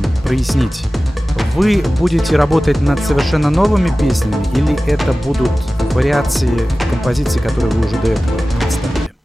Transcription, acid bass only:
0.04 0.08 A2 medium
0.16 0.19 A2 medium
0.27 0.30 C3 loud
0.49 0.62 A3 medium
0.61 0.67 A2 loud
0.83 0.87 A2 medium
0.94 0.98 A2 medium
1.06 1.09 C3 loud
1.28 1.32 D3 medium
1.39 1.46 A2 medium
1.62 1.68 A#2 medium
1.73 1.79 D#3 medium
1.84 1.88 A2 medium
1.96 2.00 C3 loud
2.18 2.31 A3 medium
2.29 2.36 A2 loud
2.52 2.56 A2 medium
2.64 2.67 A2 medium
2.75 2.78 C3 loud
2.97 3.10 A3 medium
3.09 3.15 A2 loud
3.31 3.35 A2 medium
3.42 3.46 A2 medium
3.54 3.58 C3 loud
3.76 3.89 A3 medium
3.87 3.94 A2 loud
4.10 4.14 A2 medium
4.21 4.25 A2 medium
4.32 4.36 C3 loud
4.55 4.68 A3 medium
4.67 4.73 A2 loud
4.89 4.93 A2 medium
5.00 5.04 A2 medium
5.12 5.15 C3 loud
5.34 5.47 A3 medium
5.45 5.52 A2 loud
5.68 5.72 A2 medium
5.79 5.83 A2 medium
5.90 5.94 C3 loud
6.13 6.26 A3 medium
6.25 6.31 A2 loud
6.47 6.51 A2 medium
6.58 6.62 A2 medium
6.70 6.73 C3 loud
6.92 7.05 A3 medium
7.03 7.10 A2 loud
7.26 7.30 A2 medium
7.38 7.41 A2 medium
7.48 7.52 C3 loud
7.71 7.84 A3 medium
7.82 7.89 A2 loud
8.05 8.09 A2 medium
8.16 8.20 A2 medium
8.28 8.31 C3 loud
8.50 8.62 A#2 medium
8.61 8.67 A2 medium
8.73 8.79 A2 medium
8.84 8.90 C3 loud
8.95 9.01 A3 medium

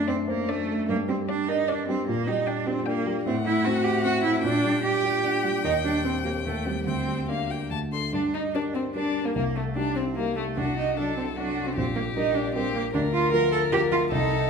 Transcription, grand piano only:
0.00 0.85 F#2 medium
0.00 0.20 A3 soft
0.08 0.40 D4 soft
0.28 0.60 C5 soft
0.48 0.80 D4 soft
0.69 0.88 A3 soft
0.89 2.05 G2 medium
1.09 1.41 G3 soft
1.29 1.61 D4 soft
1.49 1.81 A#4 soft
1.69 2.01 D4 soft
1.89 2.08 G3 soft
2.08 3.23 A#2 medium
2.28 2.59 G3 soft
2.47 2.79 D4 soft
2.66 2.98 G4 soft
2.86 3.18 D4 soft
3.06 3.26 G3 soft
3.26 4.40 A2 medium
3.46 3.77 A3 soft
3.66 3.97 C4 medium
3.85 4.16 F#4 medium
4.05 4.36 C4 soft
4.24 4.44 A3 medium
4.43 5.60 A#2 medium
4.64 4.96 G3 soft
4.85 5.16 D4 soft
5.05 5.36 G4 soft
5.24 5.56 D4 soft
5.44 5.64 G3 soft
5.64 6.42 D#2 medium
5.84 6.16 G3 soft
6.04 6.37 C4 soft
6.24 6.45 G4 soft
6.45 6.85 D#2 soft
6.66 6.84 C4 soft
6.66 6.85 G4 soft
6.87 7.69 D2 soft
7.07 7.41 G3 soft
7.28 7.62 D4 soft
7.49 7.71 G4 soft
7.71 8.12 D2 soft
7.92 8.11 D4 soft
7.92 8.11 A4 soft
8.13 8.53 G2 soft
8.54 8.90 G3 soft
8.54 8.91 D4 soft
8.54 8.91 A#4 soft
8.95 9.31 G3 soft
8.95 9.31 D4 soft
8.95 9.32 A#4 soft
9.35 9.75 C2 soft
9.76 10.13 G3 soft
9.76 10.13 D#4 soft
9.76 10.13 G4 soft
10.17 10.54 G3 soft
10.17 10.54 D#4 soft
10.17 10.54 G4 soft
10.58 10.96 C2 soft
10.98 11.33 F#3 soft
10.98 11.33 D4 soft
10.98 11.34 A4 soft
11.38 11.73 F#3 soft
11.38 11.73 D4 soft
11.38 11.73 A4 soft
11.77 12.15 A#1 soft
12.16 12.51 G3 soft
12.16 12.51 D4 soft
12.16 12.52 A#4 soft
12.55 12.90 G3 soft
12.55 12.90 D4 soft
12.55 12.91 A#4 soft
12.94 13.32 D2 medium
13.33 13.68 F3 soft
13.33 13.68 F4 soft
13.33 13.69 A#4 medium
13.72 14.07 F3 soft
13.72 14.07 F4 soft
13.72 14.08 A#4 medium
14.11 14.50 C2 medium

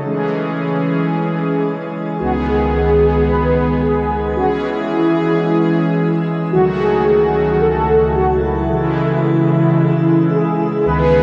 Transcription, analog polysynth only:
2.20 2.32 F#4 loud
2.47 3.24 G#4 loud
3.28 3.53 B4 loud
3.55 3.67 B4 loud
3.82 4.38 G#4 loud
4.36 4.49 F#4 loud
4.63 6.21 E4 loud
6.53 6.65 F#4 loud
6.79 7.56 G#4 loud
7.60 8.11 A4 loud
8.14 8.40 F#4 loud
8.41 10.27 E4 loud
10.31 10.86 G#4 loud
10.85 11.22 B4 loud

